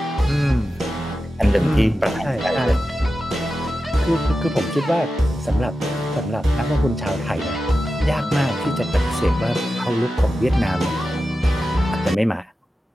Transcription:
Already playing: overdriven electric guitar E2 B2 E3, lead electric guitar G4
0.18 picked electric bass E1, overdriven electric guitar E2 B2, lead electric guitar G#4, kick, open hi-hat, cowbell
0.49 picked electric bass E1, overdriven electric guitar E2 B2, kick
0.80 overdriven electric guitar E2 B2 E3, snare, open hi-hat, cowbell
1.13 overdriven electric guitar E2 B2, cowbell
1.42 picked electric bass E1, overdriven electric guitar E2 B2 E3, kick, open hi-hat, cowbell
1.74 picked electric bass E1, overdriven electric guitar E2 B2, kick
2.05 overdriven electric guitar E2 B2, snare, open hi-hat, cowbell
2.37 overdriven electric guitar E2 B2 E3, lead electric guitar E5, cowbell
2.58 lead electric guitar B4
2.68 picked electric bass E1, overdriven electric guitar E2 B2, kick, open hi-hat, cowbell
2.73 lead electric guitar E5
2.90 lead electric guitar E5
3.00 picked electric bass E1, overdriven electric guitar E2 B2, kick
3.06 lead electric guitar B4
3.21 lead electric guitar E5
3.30 overdriven electric guitar E2 B2 E3, snare, open hi-hat, cowbell
3.35 lead electric guitar E5
3.51 lead electric guitar B4
3.63 overdriven electric guitar E2 B2, snare, cowbell
3.68 lead electric guitar E5
3.85 lead electric guitar E5
3.93 picked electric bass D2, overdriven electric guitar D3 A3 D4, kick, open hi-hat, cowbell
3.99 lead electric guitar B4
4.15 lead electric guitar E5
4.25 picked electric bass D2, overdriven electric guitar D3 A3, kick
4.30 lead electric guitar D5
4.56 overdriven electric guitar D3, snare, open hi-hat, cowbell
4.60 overdriven electric guitar A3
4.88 overdriven electric guitar D3 A3 D4, cowbell
5.18 picked electric bass D2, overdriven electric guitar D3 A3, kick, open hi-hat, cowbell
5.50 picked electric bass D2, overdriven electric guitar D3 A3, kick
5.81 overdriven electric guitar D3 A3 D4, snare, open hi-hat, cowbell
6.13 overdriven electric guitar D3 A3, snare, cowbell
6.44 picked electric bass D2, overdriven electric guitar D3 D4, kick, open hi-hat, cowbell
6.48 overdriven electric guitar A3
6.75 picked electric bass D2, overdriven electric guitar D3 A3, kick
7.06 overdriven electric guitar D3 A3, snare, open hi-hat, cowbell
7.37 overdriven electric guitar D3 A3 D4, cowbell
7.42 lead electric guitar E5
7.55 lead electric guitar B4
7.68 picked electric bass D2, overdriven electric guitar D3 A3, lead electric guitar E5, kick, open hi-hat, cowbell
7.87 lead electric guitar E5
8.00 picked electric bass G#2, overdriven electric guitar D3 A3, lead electric guitar B4, kick
8.17 lead electric guitar E5
8.31 picked electric bass F#2, overdriven electric guitar D3 A3 D4, lead electric guitar E5, snare, open hi-hat, cowbell
8.49 lead electric guitar B4
8.62 picked electric bass E2, overdriven electric guitar D3 A3, tonewheel organ B3 C4, lead electric guitar E5, cowbell
8.67 tonewheel organ D4 E4
8.73 tonewheel organ F4 G4
8.79 tonewheel organ A4 B4, lead electric guitar E5
8.84 tonewheel organ C5 D5
8.90 tonewheel organ E5 F5, kick, open hi-hat, cowbell
8.94 picked electric bass D#2, overdriven electric guitar B2 F#3 B3, tonewheel organ B3 D#4 F#4, lead electric guitar B4
9.13 lead electric guitar D5
9.25 picked electric bass D#2, overdriven electric guitar B2 F#3, lead electric guitar B4, kick
9.55 overdriven electric guitar B2 F#3, snare, open hi-hat, cowbell
9.86 cowbell
9.90 overdriven electric guitar B2 F#3 B3
10.18 picked electric bass D#2, overdriven electric guitar B2, kick, open hi-hat, cowbell
10.22 overdriven electric guitar F#3
10.49 picked electric bass D#2, overdriven electric guitar B2 F#3, lead electric guitar G4, kick
10.67 lead electric guitar A4
10.80 overdriven electric guitar B2, snare, open hi-hat, cowbell
10.84 overdriven electric guitar F#3 B3, lead electric guitar B4
11.00 lead electric guitar D5
11.12 overdriven electric guitar B2 F#3, cowbell
11.42 picked electric bass D#2, overdriven electric guitar B2 F#3, tonewheel organ F#4 B4 D#5, kick, open hi-hat, cowbell
11.47 overdriven electric guitar B3
11.62 lead electric guitar B4
11.74 picked electric bass D#2, overdriven electric guitar B2 F#3, lead electric guitar A4, kick
12.05 overdriven electric guitar B2 F#3, lead electric guitar F#4, snare, open hi-hat, cowbell

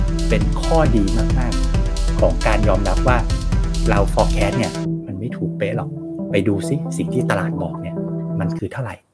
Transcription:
Already playing: ambient pad E3 E4
0.08 synth arpeggio sound E3, ride
0.19 sub bass E1, open hi-hat, ride
0.30 sub bass E1, synth arpeggio sound E3, closed hi-hat, ride
0.41 synth arpeggio sound D3, kick, closed hi-hat, ride
0.52 ride
0.63 sub bass E1, synth arpeggio sound E4, open hi-hat, ride
0.75 sub bass E1, closed hi-hat, ride
0.85 synth arpeggio sound G3, kick, closed hi-hat, ride
0.97 synth arpeggio sound E3, ride
1.08 sub bass E1, open hi-hat, ride
1.19 sub bass E1, synth arpeggio sound E3, closed hi-hat, ride
1.30 synth arpeggio sound E3, kick, closed hi-hat, ride
1.41 ride
1.52 sub bass E1, synth arpeggio sound C4, open hi-hat, ride
1.63 sub bass E1, closed hi-hat, ride
1.74 synth arpeggio sound G3, kick, closed hi-hat, ride
1.86 synth arpeggio sound E3, ride
1.97 sub bass E1, open hi-hat, ride
2.08 sub bass E1, synth arpeggio sound E3, closed hi-hat, ride
2.19 synth arpeggio sound D3, kick, closed hi-hat, ride
2.30 ride
2.41 sub bass E1, synth arpeggio sound E4, open hi-hat, ride
2.52 sub bass E1, closed hi-hat, ride
2.63 synth arpeggio sound G3, kick, closed hi-hat, ride
2.75 synth arpeggio sound E3, ride
2.85 sub bass E1, open hi-hat, ride
2.97 sub bass E1, synth arpeggio sound E3, closed hi-hat, ride
3.08 synth arpeggio sound E3, kick, closed hi-hat, ride
3.19 ride
3.30 sub bass E1, synth arpeggio sound C4, kick, open hi-hat, ride
3.41 sub bass E1, closed hi-hat, ride
3.52 synth arpeggio sound G3, kick, closed hi-hat, ride
3.64 synth arpeggio sound E3, ride
3.74 sub bass E1, open hi-hat, ride
3.86 sub bass E1, synth arpeggio sound E3, closed hi-hat, ride
3.97 synth arpeggio sound D3, kick, closed hi-hat, ride
4.08 ride
4.19 sub bass E1, synth arpeggio sound E3, open hi-hat, ride
4.30 sub bass E1, closed hi-hat, ride
4.41 synth arpeggio sound E3, closed hi-hat, ride
4.52 synth arpeggio sound G3, ride
4.63 open hi-hat, ride
4.75 synth arpeggio sound E3, closed hi-hat, ride
4.85 synth arpeggio sound E3, ambient pad E3 E4
5.08 synth arpeggio sound C4
5.30 synth arpeggio sound G3
5.41 synth arpeggio sound E3
5.64 synth arpeggio sound E3
5.74 synth arpeggio sound D3
5.97 synth arpeggio sound E4
6.19 synth arpeggio sound G3
6.30 synth arpeggio sound E3
6.52 synth arpeggio sound E3
6.63 synth arpeggio sound E3
6.85 synth arpeggio sound C4
7.08 synth arpeggio sound G3
7.19 synth arpeggio sound E3
7.41 synth arpeggio sound E3
7.52 synth arpeggio sound D3
7.74 synth arpeggio sound E4
7.97 synth arpeggio sound G3
8.08 synth arpeggio sound E3
8.30 synth arpeggio sound E3
8.41 synth arpeggio sound E3, riser

